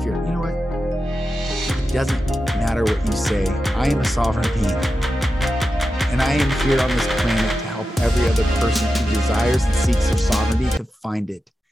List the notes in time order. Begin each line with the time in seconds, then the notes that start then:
Already playing: C2 C3 G3 A#3 C4 D#4 A#4 C5 D#5 G5 A#5
0.11 F1 F3 G#3 D#4 F4 D#5 G5 G#5
0.15 G#4
0.43 C5
0.69 F3 D#4 G#4 C5
0.91 D#5, reverse cymbal
1.49 F3 D#4 G4 G#4
1.67 C#2 C#3 C4 C#4 D#4 F4 G#4 C5 D#5 F5, kick, clap, closed hi-hat, riser
1.72 F4
1.89 C#2 C#4 G#4 C5 D#5 F5, closed hi-hat
2.09 C#2 C#4 G#4 C5 D#5 F5, kick, clap, closed hi-hat
2.26 C#2 C#3 C4 C#4 D#4 G#4 C5 D#5 F5, closed hi-hat
2.30 G#4, closed hi-hat
2.39 C#2 C#4 G#4 C5 D#5 F5
2.48 C#2 C#4 G#4 C5 D#5 F5, kick, clap, closed hi-hat
2.59 D#5
2.67 closed hi-hat
2.78 C#2 C#4 G#4 C5 D#5 F5
2.87 C#2 C#4 G#4 C5 D#5 F5, kick, clap, closed hi-hat
3.06 C#2 C#3 G#3 C4 C#4 D#4 F4 A#4 C5 D#5 F5 G#5, closed hi-hat
3.12 closed hi-hat
3.17 C#2 C#4 A#4 C5 D#5 F5 G#5
3.24 C#2 C#3 G#3 C4 C#4 D#4 A#4 C5 D#5 F5 G#5, kick, clap, closed hi-hat
3.28 F4
3.46 C#2 C#4 A#4 C5 D#5 F5 G#5, closed hi-hat
3.56 C5
3.66 C#2 C#4 A#4 C5 D#5 F5 G#5, kick, clap, closed hi-hat
3.76 A#4
3.83 C#2 C#3 G#3 C4 C#4 D#4 G4 A#4 C5 D#5 F5 G#5, closed hi-hat
3.90 closed hi-hat
3.96 C#2 C#4 A#4 C5 D#5 F5 G#5
4.05 C#2 C#4 A#4 C5 D#5 F5 G#5, kick, clap, closed hi-hat
4.24 closed hi-hat
4.35 C#2 C#4 A#4 C5 D#5 F5 G5
4.44 C#2 C#4 A#4 C5 D#5 F5 G5, kick, clap, closed hi-hat
4.63 C#2 C#3 G#3 C4 C#4 D#4 F4 A#4 C5 D#5 F5 G#5, closed hi-hat
4.69 closed hi-hat
4.74 C#2 C#4 A#4 C5 D#5 F5 G#5
4.81 C2 C3 G3 A#3 C4 D#4 A#4 C5 D#5 G5 A#5, kick, clap, closed hi-hat
5.03 C2 C4 C5 D#5 G5 A#5, clap, closed hi-hat
5.22 C2 C4 C5 D#5 G5 A#5, kick, clap, closed hi-hat
5.40 C2 C3 C4 D#4 C5 D#5 F5 G5 A#5, clap, closed hi-hat
5.44 C5, closed hi-hat
5.53 C2 C4 C5 D#5 G5 A#5
5.62 C2 C4 C5 D#5 G5 A#5, kick, clap, closed hi-hat
5.72 D#5
5.81 clap, closed hi-hat
5.92 C2 C4 C5 D#5 G5 A#5
6.01 C2 C4 C5 D#5 G5 A#5, kick, clap, closed hi-hat
6.19 C2 C3 C4 D#4 A#4 C5 D#5 G5 A#5, clap, closed hi-hat
6.26 closed hi-hat
6.31 C2 C4 C5 D#5 G5 A#5
6.38 F1 F3 G#3 D#4 F4 G4 G#4 D#5 G5 G#5, kick, clap, closed hi-hat
6.51 clap
6.59 F1 F3 F4 D#5 G5 G#5, clap, closed hi-hat
6.70 C5, clap
6.79 F1 F3 F4 D#5 G5 G#5, kick, clap, closed hi-hat
6.90 clap
6.97 F1 F3 D#4 F4 G4 C5 D#5 G5 G#5, clap, closed hi-hat
7.01 G#4, closed hi-hat
7.09 F1 F3 F4 D#5 G5 G#5, clap
7.18 F1 F3 F4 D#5 G5 G#5, kick, clap, closed hi-hat
7.29 clap
7.38 F1 F3 F4 D#5 G5 G#5, clap, closed hi-hat
7.49 clap
7.97 C#2 C#3 C4 C#4 D#4 F4 G#4 C5 D#5 F5, kick, closed hi-hat, crash, downlifter
8.17 C#2 C#4 G#4 C5 D#5 F5, closed hi-hat
8.27 kick
8.36 C#2 C#4 G#4 C5 D#5 F5, closed hi-hat
8.56 C#2 C#4 G#4 C5 D#5 F5, closed hi-hat
8.61 closed hi-hat
8.66 C#2 C#4 G#4 C5 D#5 F5
8.75 C#2 C#4 G#4 C5 D#5 F5, snare, closed hi-hat
8.86 D#5
8.95 snare, closed hi-hat
9.06 C#2 C#4 G#4 C5 D#5 F5
9.14 C#2 C#4 G#4 C5 D#5 F5, closed hi-hat
9.34 C#2 G#3 C#4 A#4 C5 D#5 F5 G#5, closed hi-hat
9.40 closed hi-hat
9.45 C#2 C#4 A#4 C5 D#5 F5 G#5
9.54 C#2 C#4 A#4 C5 D#5 F5 G#5, kick, closed hi-hat
9.73 C#2 C#4 A#4 C5 D#5 F5 G#5, closed hi-hat
9.84 C5, kick
9.93 C#2 C#4 A#4 C5 D#5 F5 G#5, closed hi-hat
10.04 A#4
10.13 C#2 C#4 A#4 C5 D#5 F5 G#5, kick, closed hi-hat
10.18 closed hi-hat
10.23 C#2 C#4 A#4 C5 D#5 F5 G#5
10.32 C#2 C#4 A#4 C5 D#5 F5 G#5, snare, closed hi-hat
10.52 kick, closed hi-hat
10.62 C#2 C#4 A#4 C5 D#5 F5 G5
10.71 C#2 C#4 A#4 C5 D#5 F5 G5, closed hi-hat